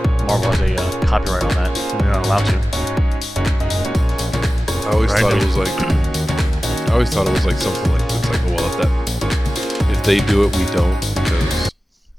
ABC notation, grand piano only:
X:1
M:4/4
L:1/16
Q:"Swing 16ths" 1/4=123
K:Bbm
V:1 name="Grand piano"
[B,,B,DFAd]2 z [B,,B,DFAd] z2 [B,,B,DFAd]2 [B,,B,DFAd] z2 [B,,B,DFAd]3 [B,DFAc]2 | [A,,A,DEGd]2 z [A,,A,DEGd] z2 [A,,A,DEGd]2 [A,,A,DEGd] z2 [A,,A,DEGd]2 [A,,A,DEGe] [B,,A,DEGe] [B,,A,DEGd] | [B,,B,DFAd]2 z [B,,B,DFAd] z2 [B,,B,DFAd]2 [B,,B,DFAd] z2 [B,,B,DFAd]3 [E,B,DFAc]2 | [E,B,DEGd]2 z [E,B,DEGd] z2 [E,B,DEGd]2 [E,B,DEGd] z2 [E,B,DEGd]3 [B,,B,DFAc]2 |
[B,,B,DFAd]2 z [B,,B,DFAd] z2 [B,,B,DFAd]2 [B,,DFAd] z2 [B,,B,DFAd]3 [B,DFAc]2 | [A,,A,DEGd]2 z [A,,A,DEGd] z2 [A,,A,DEGd]2 [A,,A,DEGd] z2 [A,,A,DEGd]3 [B,,A,DEGc]2 |]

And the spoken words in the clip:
Marvel has a uh, copyright on that, and they're not allowed to. i always Right, thought it was like i always thought it was like something like that's like oh well if that if they do it we don't because